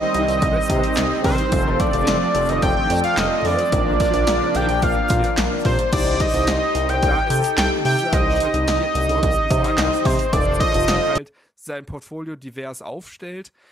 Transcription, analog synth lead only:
Already playing: D#5
1.25 C5
1.79 D5
2.49 D#5
2.63 G5
3.04 F5
3.18 D#5
3.46 D5
4.01 D5
4.56 G5
4.83 F5
5.66 C5
5.93 D5
6.21 D#5
6.89 G5
7.58 G5
7.85 G5
8.13 D#5
8.68 D#5
10.06 C5
10.33 D5
10.60 D#5

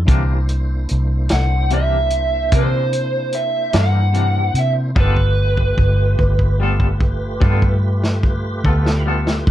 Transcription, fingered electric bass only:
0.08 C2
0.91 C2
1.32 C2
2.52 C3
3.74 G2
4.54 C3
4.97 G1
5.77 G1
6.19 G1
7.42 G2
8.64 D2
9.47 G2

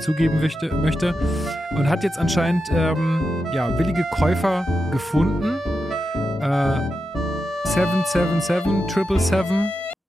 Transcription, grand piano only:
0.20 A1 A2 C#3 E3 A3 E4
0.71 E1 E2 C#3 E3 A3 E4
1.03 B1
1.09 C2
1.15 C#2
1.21 D2 D3 F3 A3 F4
1.71 A1 A2 D3 F3 A3 F4
2.21 E2 C3 E3 G3 E4
2.70 E2 C3 E3 G3 E4
3.20 F2 C3 F3 G3 A3 F4
3.68 C2 C3 G3 A3 F4
4.18 F2 D3 F3 A3 E4
4.67 F2 D3 F3 A3 E4
5.15 G1 G2 D3 G3 A#3 F4
5.65 D2 D3 G3 A#3 F4
6.14 A1 A2 C#3 G3 A3 E4
6.64 E1 E2 C#3 G3 A3 E4
7.14 D2 D3 F3 A3 E4
7.64 A1 A2 D3 F3 A3 E4
8.15 D2 D3 F3 A3 E4
8.65 A1 A2 D3 F3 A3 E4
9.14 F2 C3 F3 A3 E4

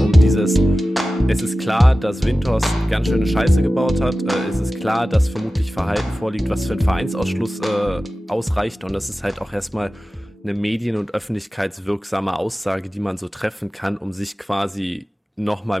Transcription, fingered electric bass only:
0.14 B1
0.55 F#1
1.20 B1
2.22 F#1
2.45 A1
3.47 B1
3.89 F#1
4.54 B1
5.78 E2
5.97 B1
6.39 B1
6.80 F#1
7.22 F#2
7.86 F#1
8.89 C#2
9.12 E1
10.14 F#1
10.55 F#2
11.20 F#1
12.45 F#1

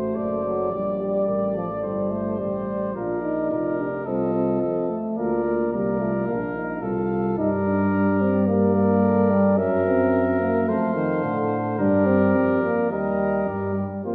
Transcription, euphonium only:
Already playing: A3
0.45 F#3
0.72 G3
1.00 G3
1.55 F3
1.82 G3
2.11 A3
2.38 G3
2.95 F4
3.22 D#4
3.78 D4
4.06 C4
4.34 C4
4.90 A3
5.17 A#3
5.45 A#3
5.99 A3
6.27 A#3
7.37 D#4
7.65 D4
8.21 C4
8.47 A#3
8.75 A#3
9.30 G3
9.58 C#4
9.85 C4
10.40 A#3
10.68 A3
10.95 D#3
11.23 D3
11.78 D4
12.06 C4
12.63 A#3
12.90 G3
13.76 G3
14.05 A#3

